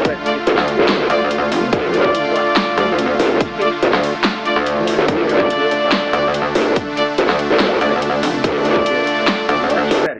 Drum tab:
HH |x-x-x-x-x-x-x-o-|x-x-x-x-x-x-x-o-|x-x-x-o-x-x-x-o-|x-x-x-x-x-x-x-o-|
CP |--------x-------|--------x-------|--------x-------|--------x-------|
SD |-----o--o-------|--------o-------|-----o--o-------|--------o-------|
BD |o---------------|o--o------------|o---------------|o--o------------|

HH |x-x-x-x-x-x-x-o-|x-x-x-x-x-x-x-o-|
CP |--------x-------|--------x-------|
SD |-----o--o-------|--------o-------|
BD |o---------------|o--o------------|